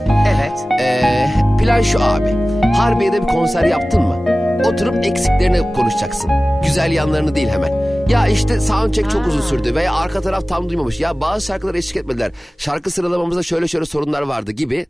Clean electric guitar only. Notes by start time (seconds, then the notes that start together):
0.10 G#5
0.71 F#5
1.03 G#5
1.68 F5
2.00 D#5
2.63 G#5
3.28 F#5
3.63 F5
4.26 D#5
4.60 C#5
5.25 F#5
5.77 G#5
6.20 A#5
6.29 G#5